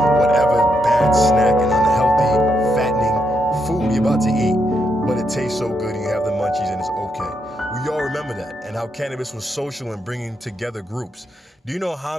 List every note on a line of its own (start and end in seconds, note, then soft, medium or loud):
0.00 1.01 D2 medium
0.00 0.12 D3 medium
0.00 0.03 A#4 medium
0.00 0.25 A#4 medium
0.00 0.31 C#5 soft
0.00 0.17 D5 medium
0.00 0.59 A#5 medium
0.17 0.39 D5 soft
0.31 0.45 C#5 soft
0.44 0.67 D5 soft
0.59 0.81 A#5 medium
0.73 0.95 D5 medium
0.87 1.01 A#5 medium
1.00 2.15 D2 medium
1.00 1.23 C#5 medium
1.15 1.38 A4 medium
1.29 1.52 C#5 medium
1.43 1.58 B4 soft
1.57 1.81 C#5 soft
1.72 1.96 A5 medium
1.86 2.11 C#5 medium
2.02 2.27 A5 medium
2.18 3.47 D2 medium
2.18 2.43 C#5 medium
2.33 2.58 A4 soft
2.48 2.75 C#5 soft
2.64 2.81 B4 soft
2.81 3.09 C#5 soft
2.99 3.27 A5 soft
3.16 3.45 C#5 soft
3.34 3.52 A5 soft
3.51 8.02 D2 soft
3.80 8.31 A2 soft
4.09 8.60 D3 soft
4.40 8.91 F#3 soft
4.71 9.22 A3 soft
5.03 9.53 D4 soft
5.36 9.86 F#4 soft
5.70 10.20 A4 soft
6.06 10.44 D5 soft
6.42 10.44 F#5 soft
6.80 10.44 A5 soft
7.20 10.44 D6 soft
7.59 10.44 F#6 soft
7.99 10.44 A6 soft